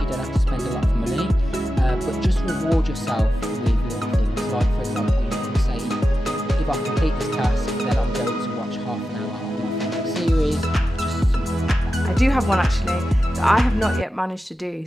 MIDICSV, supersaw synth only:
0, 0, Header, 1, 2, 480
1, 0, Start_track
1, 0, Key_signature, 4, "major"
1, 0, Tempo, 472441
1, 841, Time_signature, 4, 2, 24, 8
1, 14243, End_track
2, 0, Start_track
2, 0, Title_t, "Supersaw synth"
2, 0, Program_c, 0, 81
2, 0, Note_on_c, 0, 56, 83
2, 0, Note_on_c, 0, 61, 75
2, 0, Note_on_c, 0, 64, 76
2, 0, Note_on_c, 0, 73, 78
2, 0, Note_on_c, 0, 76, 92
2, 452, Note_off_c, 0, 56, 0
2, 452, Note_off_c, 0, 61, 0
2, 452, Note_off_c, 0, 64, 0
2, 452, Note_off_c, 0, 73, 0
2, 452, Note_off_c, 0, 76, 0
2, 480, Note_on_c, 0, 61, 84
2, 480, Note_on_c, 0, 64, 83
2, 480, Note_on_c, 0, 76, 99
2, 481, Note_on_c, 0, 56, 93
2, 481, Note_on_c, 0, 73, 84
2, 812, Note_off_c, 0, 56, 0
2, 812, Note_off_c, 0, 61, 0
2, 812, Note_off_c, 0, 64, 0
2, 812, Note_off_c, 0, 73, 0
2, 812, Note_off_c, 0, 76, 0
2, 839, Note_on_c, 0, 61, 81
2, 839, Note_on_c, 0, 73, 79
2, 839, Note_on_c, 0, 76, 99
2, 840, Note_on_c, 0, 56, 88
2, 840, Note_on_c, 0, 64, 83
2, 1171, Note_off_c, 0, 61, 0
2, 1171, Note_off_c, 0, 73, 0
2, 1171, Note_off_c, 0, 76, 0
2, 1172, Note_off_c, 0, 56, 0
2, 1172, Note_off_c, 0, 64, 0
2, 1199, Note_on_c, 0, 56, 83
2, 1199, Note_on_c, 0, 61, 77
2, 1199, Note_on_c, 0, 64, 77
2, 1199, Note_on_c, 0, 73, 78
2, 1199, Note_on_c, 0, 76, 94
2, 1531, Note_off_c, 0, 56, 0
2, 1531, Note_off_c, 0, 61, 0
2, 1531, Note_off_c, 0, 64, 0
2, 1531, Note_off_c, 0, 73, 0
2, 1531, Note_off_c, 0, 76, 0
2, 1560, Note_on_c, 0, 56, 94
2, 1560, Note_on_c, 0, 61, 87
2, 1560, Note_on_c, 0, 73, 85
2, 1560, Note_on_c, 0, 76, 102
2, 1561, Note_on_c, 0, 64, 85
2, 1892, Note_off_c, 0, 56, 0
2, 1892, Note_off_c, 0, 61, 0
2, 1892, Note_off_c, 0, 64, 0
2, 1892, Note_off_c, 0, 73, 0
2, 1892, Note_off_c, 0, 76, 0
2, 1920, Note_on_c, 0, 64, 78
2, 1921, Note_on_c, 0, 56, 83
2, 1921, Note_on_c, 0, 61, 76
2, 1921, Note_on_c, 0, 73, 77
2, 1921, Note_on_c, 0, 76, 92
2, 2257, Note_off_c, 0, 56, 0
2, 2257, Note_off_c, 0, 61, 0
2, 2257, Note_off_c, 0, 64, 0
2, 2257, Note_off_c, 0, 73, 0
2, 2257, Note_off_c, 0, 76, 0
2, 2280, Note_on_c, 0, 56, 77
2, 2280, Note_on_c, 0, 61, 69
2, 2280, Note_on_c, 0, 64, 68
2, 2280, Note_on_c, 0, 73, 68
2, 2280, Note_on_c, 0, 80, 82
2, 2492, Note_off_c, 0, 56, 0
2, 2492, Note_off_c, 0, 61, 0
2, 2492, Note_off_c, 0, 64, 0
2, 2492, Note_off_c, 0, 73, 0
2, 2492, Note_off_c, 0, 80, 0
2, 2520, Note_on_c, 0, 56, 88
2, 2520, Note_on_c, 0, 64, 82
2, 2520, Note_on_c, 0, 78, 96
2, 2521, Note_on_c, 0, 61, 82
2, 2521, Note_on_c, 0, 73, 82
2, 2732, Note_off_c, 0, 56, 0
2, 2732, Note_off_c, 0, 61, 0
2, 2732, Note_off_c, 0, 64, 0
2, 2732, Note_off_c, 0, 73, 0
2, 2732, Note_off_c, 0, 78, 0
2, 2759, Note_on_c, 0, 59, 77
2, 2760, Note_on_c, 0, 71, 75
2, 3091, Note_off_c, 0, 59, 0
2, 3092, Note_off_c, 0, 71, 0
2, 3120, Note_on_c, 0, 56, 79
2, 3120, Note_on_c, 0, 59, 71
2, 3120, Note_on_c, 0, 63, 71
2, 3120, Note_on_c, 0, 71, 73
2, 3120, Note_on_c, 0, 75, 84
2, 3452, Note_off_c, 0, 56, 0
2, 3452, Note_off_c, 0, 59, 0
2, 3452, Note_off_c, 0, 63, 0
2, 3452, Note_off_c, 0, 71, 0
2, 3452, Note_off_c, 0, 75, 0
2, 3480, Note_on_c, 0, 56, 86
2, 3480, Note_on_c, 0, 59, 78
2, 3480, Note_on_c, 0, 63, 80
2, 3480, Note_on_c, 0, 71, 80
2, 3480, Note_on_c, 0, 75, 94
2, 3701, Note_off_c, 0, 56, 0
2, 3701, Note_off_c, 0, 59, 0
2, 3701, Note_off_c, 0, 63, 0
2, 3701, Note_off_c, 0, 71, 0
2, 3701, Note_off_c, 0, 75, 0
2, 3719, Note_on_c, 0, 71, 76
2, 3720, Note_on_c, 0, 56, 84
2, 3720, Note_on_c, 0, 59, 76
2, 3720, Note_on_c, 0, 63, 75
2, 3720, Note_on_c, 0, 75, 88
2, 4051, Note_off_c, 0, 71, 0
2, 4052, Note_off_c, 0, 56, 0
2, 4052, Note_off_c, 0, 59, 0
2, 4052, Note_off_c, 0, 63, 0
2, 4052, Note_off_c, 0, 75, 0
2, 4079, Note_on_c, 0, 59, 76
2, 4079, Note_on_c, 0, 63, 78
2, 4080, Note_on_c, 0, 56, 81
2, 4080, Note_on_c, 0, 71, 77
2, 4080, Note_on_c, 0, 75, 91
2, 4411, Note_off_c, 0, 59, 0
2, 4411, Note_off_c, 0, 63, 0
2, 4411, Note_off_c, 0, 75, 0
2, 4412, Note_off_c, 0, 56, 0
2, 4412, Note_off_c, 0, 71, 0
2, 4440, Note_on_c, 0, 56, 89
2, 4440, Note_on_c, 0, 59, 82
2, 4441, Note_on_c, 0, 63, 79
2, 4441, Note_on_c, 0, 71, 80
2, 4441, Note_on_c, 0, 75, 98
2, 4661, Note_off_c, 0, 56, 0
2, 4662, Note_off_c, 0, 59, 0
2, 4662, Note_off_c, 0, 63, 0
2, 4662, Note_off_c, 0, 71, 0
2, 4662, Note_off_c, 0, 75, 0
2, 4680, Note_on_c, 0, 56, 86
2, 4680, Note_on_c, 0, 59, 78
2, 4680, Note_on_c, 0, 63, 78
2, 4680, Note_on_c, 0, 71, 81
2, 4681, Note_on_c, 0, 75, 95
2, 5012, Note_off_c, 0, 56, 0
2, 5012, Note_off_c, 0, 59, 0
2, 5012, Note_off_c, 0, 63, 0
2, 5012, Note_off_c, 0, 71, 0
2, 5012, Note_off_c, 0, 75, 0
2, 5041, Note_on_c, 0, 56, 83
2, 5041, Note_on_c, 0, 59, 76
2, 5041, Note_on_c, 0, 75, 89
2, 5042, Note_on_c, 0, 63, 76
2, 5042, Note_on_c, 0, 71, 75
2, 5372, Note_off_c, 0, 56, 0
2, 5372, Note_off_c, 0, 59, 0
2, 5372, Note_off_c, 0, 75, 0
2, 5373, Note_off_c, 0, 63, 0
2, 5373, Note_off_c, 0, 71, 0
2, 5400, Note_on_c, 0, 56, 90
2, 5400, Note_on_c, 0, 59, 84
2, 5400, Note_on_c, 0, 63, 83
2, 5400, Note_on_c, 0, 71, 81
2, 5400, Note_on_c, 0, 75, 101
2, 5621, Note_off_c, 0, 59, 0
2, 5621, Note_off_c, 0, 63, 0
2, 5621, Note_off_c, 0, 75, 0
2, 5622, Note_off_c, 0, 56, 0
2, 5622, Note_off_c, 0, 71, 0
2, 5640, Note_on_c, 0, 56, 83
2, 5640, Note_on_c, 0, 59, 80
2, 5640, Note_on_c, 0, 63, 78
2, 5640, Note_on_c, 0, 75, 94
2, 5641, Note_on_c, 0, 71, 78
2, 5971, Note_off_c, 0, 63, 0
2, 5972, Note_off_c, 0, 56, 0
2, 5972, Note_off_c, 0, 59, 0
2, 5972, Note_off_c, 0, 71, 0
2, 5972, Note_off_c, 0, 75, 0
2, 5999, Note_on_c, 0, 59, 80
2, 5999, Note_on_c, 0, 71, 80
2, 6000, Note_on_c, 0, 56, 88
2, 6000, Note_on_c, 0, 63, 79
2, 6000, Note_on_c, 0, 75, 97
2, 6331, Note_off_c, 0, 71, 0
2, 6332, Note_off_c, 0, 56, 0
2, 6332, Note_off_c, 0, 59, 0
2, 6332, Note_off_c, 0, 63, 0
2, 6332, Note_off_c, 0, 75, 0
2, 6358, Note_on_c, 0, 56, 91
2, 6358, Note_on_c, 0, 59, 85
2, 6358, Note_on_c, 0, 63, 84
2, 6358, Note_on_c, 0, 71, 81
2, 6358, Note_on_c, 0, 75, 101
2, 6580, Note_off_c, 0, 56, 0
2, 6580, Note_off_c, 0, 71, 0
2, 6581, Note_off_c, 0, 59, 0
2, 6581, Note_off_c, 0, 63, 0
2, 6581, Note_off_c, 0, 75, 0
2, 6598, Note_on_c, 0, 56, 88
2, 6598, Note_on_c, 0, 63, 81
2, 6598, Note_on_c, 0, 71, 82
2, 6598, Note_on_c, 0, 75, 95
2, 6599, Note_on_c, 0, 59, 83
2, 6931, Note_off_c, 0, 56, 0
2, 6931, Note_off_c, 0, 59, 0
2, 6931, Note_off_c, 0, 63, 0
2, 6931, Note_off_c, 0, 71, 0
2, 6931, Note_off_c, 0, 75, 0
2, 6958, Note_on_c, 0, 56, 83
2, 6958, Note_on_c, 0, 71, 76
2, 6959, Note_on_c, 0, 59, 76
2, 6959, Note_on_c, 0, 63, 77
2, 6959, Note_on_c, 0, 75, 94
2, 7060, Note_off_c, 0, 56, 0
2, 7060, Note_off_c, 0, 71, 0
2, 7061, Note_off_c, 0, 59, 0
2, 7061, Note_off_c, 0, 63, 0
2, 7061, Note_off_c, 0, 75, 0
2, 7079, Note_on_c, 0, 63, 80
2, 7079, Note_on_c, 0, 71, 81
2, 7079, Note_on_c, 0, 75, 99
2, 7411, Note_off_c, 0, 63, 0
2, 7411, Note_off_c, 0, 71, 0
2, 7411, Note_off_c, 0, 75, 0
2, 7440, Note_on_c, 0, 56, 89
2, 7440, Note_on_c, 0, 59, 78
2, 7440, Note_on_c, 0, 63, 80
2, 7440, Note_on_c, 0, 71, 81
2, 7440, Note_on_c, 0, 75, 93
2, 7541, Note_off_c, 0, 56, 0
2, 7541, Note_off_c, 0, 59, 0
2, 7541, Note_off_c, 0, 63, 0
2, 7541, Note_off_c, 0, 71, 0
2, 7541, Note_off_c, 0, 75, 0
2, 7560, Note_on_c, 0, 59, 84
2, 7560, Note_on_c, 0, 63, 82
2, 7892, Note_off_c, 0, 59, 0
2, 7892, Note_off_c, 0, 63, 0
2, 7918, Note_on_c, 0, 71, 84
2, 7919, Note_on_c, 0, 56, 90
2, 7919, Note_on_c, 0, 59, 83
2, 7919, Note_on_c, 0, 63, 84
2, 7920, Note_on_c, 0, 75, 101
2, 8021, Note_off_c, 0, 56, 0
2, 8021, Note_off_c, 0, 59, 0
2, 8021, Note_off_c, 0, 63, 0
2, 8021, Note_off_c, 0, 71, 0
2, 8021, Note_off_c, 0, 75, 0
2, 8039, Note_on_c, 0, 59, 84
2, 8039, Note_on_c, 0, 63, 85
2, 8371, Note_off_c, 0, 59, 0
2, 8371, Note_off_c, 0, 63, 0
2, 8399, Note_on_c, 0, 56, 85
2, 8400, Note_on_c, 0, 59, 82
2, 8400, Note_on_c, 0, 63, 82
2, 8400, Note_on_c, 0, 71, 82
2, 8400, Note_on_c, 0, 75, 98
2, 8501, Note_off_c, 0, 56, 0
2, 8501, Note_off_c, 0, 59, 0
2, 8501, Note_off_c, 0, 63, 0
2, 8501, Note_off_c, 0, 71, 0
2, 8501, Note_off_c, 0, 75, 0
2, 8519, Note_on_c, 0, 56, 94
2, 8519, Note_on_c, 0, 59, 85
2, 8519, Note_on_c, 0, 63, 85
2, 8519, Note_on_c, 0, 71, 85
2, 8519, Note_on_c, 0, 75, 100
2, 8741, Note_off_c, 0, 56, 0
2, 8741, Note_off_c, 0, 59, 0
2, 8741, Note_off_c, 0, 63, 0
2, 8741, Note_off_c, 0, 71, 0
2, 8741, Note_off_c, 0, 75, 0
2, 8761, Note_on_c, 0, 56, 91
2, 8761, Note_on_c, 0, 63, 83
2, 8762, Note_on_c, 0, 59, 84
2, 8762, Note_on_c, 0, 71, 83
2, 8762, Note_on_c, 0, 75, 104
2, 8982, Note_off_c, 0, 56, 0
2, 8982, Note_off_c, 0, 59, 0
2, 8982, Note_off_c, 0, 63, 0
2, 8982, Note_off_c, 0, 71, 0
2, 8982, Note_off_c, 0, 75, 0
2, 9002, Note_on_c, 0, 56, 93
2, 9002, Note_on_c, 0, 59, 87
2, 9002, Note_on_c, 0, 63, 87
2, 9002, Note_on_c, 0, 71, 82
2, 9002, Note_on_c, 0, 75, 101
2, 9222, Note_off_c, 0, 56, 0
2, 9222, Note_off_c, 0, 59, 0
2, 9222, Note_off_c, 0, 63, 0
2, 9222, Note_off_c, 0, 75, 0
2, 9223, Note_off_c, 0, 71, 0
2, 9241, Note_on_c, 0, 56, 93
2, 9241, Note_on_c, 0, 59, 84
2, 9241, Note_on_c, 0, 63, 85
2, 9241, Note_on_c, 0, 71, 86
2, 9241, Note_on_c, 0, 75, 103
2, 9462, Note_off_c, 0, 56, 0
2, 9462, Note_off_c, 0, 59, 0
2, 9462, Note_off_c, 0, 63, 0
2, 9462, Note_off_c, 0, 71, 0
2, 9462, Note_off_c, 0, 75, 0
2, 9480, Note_on_c, 0, 59, 86
2, 9480, Note_on_c, 0, 63, 82
2, 9480, Note_on_c, 0, 71, 85
2, 9480, Note_on_c, 0, 75, 100
2, 9481, Note_on_c, 0, 56, 92
2, 9701, Note_off_c, 0, 71, 0
2, 9702, Note_off_c, 0, 56, 0
2, 9702, Note_off_c, 0, 59, 0
2, 9702, Note_off_c, 0, 63, 0
2, 9702, Note_off_c, 0, 75, 0
2, 9721, Note_on_c, 0, 56, 92
2, 9721, Note_on_c, 0, 71, 87
2, 9721, Note_on_c, 0, 75, 104
2, 9722, Note_on_c, 0, 59, 85
2, 9722, Note_on_c, 0, 63, 87
2, 9942, Note_off_c, 0, 56, 0
2, 9942, Note_off_c, 0, 59, 0
2, 9942, Note_off_c, 0, 63, 0
2, 9942, Note_off_c, 0, 71, 0
2, 9942, Note_off_c, 0, 75, 0
2, 9960, Note_on_c, 0, 56, 97
2, 9960, Note_on_c, 0, 59, 87
2, 9960, Note_on_c, 0, 71, 86
2, 9960, Note_on_c, 0, 75, 105
2, 9961, Note_on_c, 0, 63, 90
2, 10181, Note_off_c, 0, 71, 0
2, 10181, Note_off_c, 0, 75, 0
2, 10182, Note_off_c, 0, 56, 0
2, 10182, Note_off_c, 0, 59, 0
2, 10182, Note_off_c, 0, 63, 0
2, 10201, Note_on_c, 0, 59, 86
2, 10201, Note_on_c, 0, 71, 85
2, 10202, Note_on_c, 0, 56, 94
2, 10202, Note_on_c, 0, 63, 86
2, 10202, Note_on_c, 0, 75, 105
2, 10422, Note_off_c, 0, 56, 0
2, 10422, Note_off_c, 0, 59, 0
2, 10422, Note_off_c, 0, 63, 0
2, 10422, Note_off_c, 0, 71, 0
2, 10422, Note_off_c, 0, 75, 0
2, 10441, Note_on_c, 0, 71, 84
2, 10442, Note_on_c, 0, 56, 91
2, 10442, Note_on_c, 0, 59, 85
2, 10442, Note_on_c, 0, 64, 83
2, 10442, Note_on_c, 0, 76, 99
2, 10772, Note_off_c, 0, 56, 0
2, 10772, Note_off_c, 0, 71, 0
2, 10773, Note_off_c, 0, 59, 0
2, 10773, Note_off_c, 0, 64, 0
2, 10773, Note_off_c, 0, 76, 0
2, 10800, Note_on_c, 0, 64, 80
2, 10800, Note_on_c, 0, 71, 81
2, 10801, Note_on_c, 0, 56, 87
2, 10801, Note_on_c, 0, 59, 79
2, 10801, Note_on_c, 0, 76, 96
2, 11132, Note_off_c, 0, 56, 0
2, 11132, Note_off_c, 0, 59, 0
2, 11132, Note_off_c, 0, 64, 0
2, 11132, Note_off_c, 0, 71, 0
2, 11132, Note_off_c, 0, 76, 0
2, 11159, Note_on_c, 0, 71, 86
2, 11159, Note_on_c, 0, 76, 102
2, 11160, Note_on_c, 0, 56, 96
2, 11160, Note_on_c, 0, 59, 90
2, 11160, Note_on_c, 0, 64, 87
2, 11491, Note_off_c, 0, 64, 0
2, 11491, Note_off_c, 0, 71, 0
2, 11491, Note_off_c, 0, 76, 0
2, 11492, Note_off_c, 0, 56, 0
2, 11492, Note_off_c, 0, 59, 0
2, 11520, Note_on_c, 0, 56, 87
2, 11520, Note_on_c, 0, 59, 77
2, 11520, Note_on_c, 0, 64, 76
2, 11520, Note_on_c, 0, 71, 77
2, 11520, Note_on_c, 0, 76, 94
2, 11856, Note_off_c, 0, 56, 0
2, 11856, Note_off_c, 0, 59, 0
2, 11856, Note_off_c, 0, 71, 0
2, 11856, Note_off_c, 0, 76, 0
2, 11857, Note_off_c, 0, 64, 0
2, 11879, Note_on_c, 0, 56, 77
2, 11879, Note_on_c, 0, 59, 69
2, 11880, Note_on_c, 0, 71, 69
2, 12091, Note_off_c, 0, 56, 0
2, 12091, Note_off_c, 0, 59, 0
2, 12092, Note_off_c, 0, 71, 0
2, 12120, Note_on_c, 0, 56, 91
2, 12120, Note_on_c, 0, 71, 85
2, 12120, Note_on_c, 0, 78, 102
2, 12121, Note_on_c, 0, 59, 83
2, 12121, Note_on_c, 0, 64, 83
2, 12332, Note_off_c, 0, 56, 0
2, 12332, Note_off_c, 0, 59, 0
2, 12332, Note_off_c, 0, 64, 0
2, 12332, Note_off_c, 0, 71, 0
2, 12332, Note_off_c, 0, 78, 0
2, 12360, Note_on_c, 0, 56, 93
2, 12360, Note_on_c, 0, 64, 85
2, 12360, Note_on_c, 0, 76, 101
2, 12692, Note_off_c, 0, 56, 0
2, 12692, Note_off_c, 0, 64, 0
2, 12692, Note_off_c, 0, 76, 0
2, 12721, Note_on_c, 0, 56, 88
2, 12721, Note_on_c, 0, 59, 77
2, 12721, Note_on_c, 0, 64, 80
2, 12721, Note_on_c, 0, 71, 81
2, 12721, Note_on_c, 0, 76, 94
2, 13052, Note_off_c, 0, 56, 0
2, 13052, Note_off_c, 0, 59, 0
2, 13052, Note_off_c, 0, 64, 0
2, 13052, Note_off_c, 0, 71, 0
2, 13052, Note_off_c, 0, 76, 0
2, 13081, Note_on_c, 0, 56, 95
2, 13081, Note_on_c, 0, 59, 86
2, 13081, Note_on_c, 0, 64, 89
2, 13082, Note_on_c, 0, 71, 88
2, 13082, Note_on_c, 0, 76, 104
2, 13412, Note_off_c, 0, 56, 0
2, 13412, Note_off_c, 0, 59, 0
2, 13412, Note_off_c, 0, 64, 0
2, 13413, Note_off_c, 0, 71, 0
2, 13413, Note_off_c, 0, 76, 0
2, 13441, Note_on_c, 0, 59, 77
2, 13442, Note_on_c, 0, 56, 87
2, 13442, Note_on_c, 0, 64, 79
2, 13442, Note_on_c, 0, 71, 80
2, 13442, Note_on_c, 0, 76, 95
2, 13777, Note_off_c, 0, 59, 0
2, 13777, Note_off_c, 0, 71, 0
2, 13778, Note_off_c, 0, 56, 0
2, 13778, Note_off_c, 0, 64, 0
2, 13778, Note_off_c, 0, 76, 0
2, 13800, Note_on_c, 0, 56, 76
2, 13800, Note_on_c, 0, 59, 71
2, 13800, Note_on_c, 0, 71, 70
2, 13800, Note_on_c, 0, 80, 85
2, 14012, Note_off_c, 0, 56, 0
2, 14012, Note_off_c, 0, 59, 0
2, 14012, Note_off_c, 0, 71, 0
2, 14012, Note_off_c, 0, 80, 0
2, 14039, Note_on_c, 0, 59, 83
2, 14039, Note_on_c, 0, 64, 82
2, 14039, Note_on_c, 0, 71, 83
2, 14039, Note_on_c, 0, 78, 101
2, 14040, Note_on_c, 0, 56, 93
2, 14243, Note_off_c, 0, 56, 0
2, 14243, Note_off_c, 0, 59, 0
2, 14243, Note_off_c, 0, 64, 0
2, 14243, Note_off_c, 0, 71, 0
2, 14243, Note_off_c, 0, 78, 0
2, 14243, End_track
0, 0, End_of_file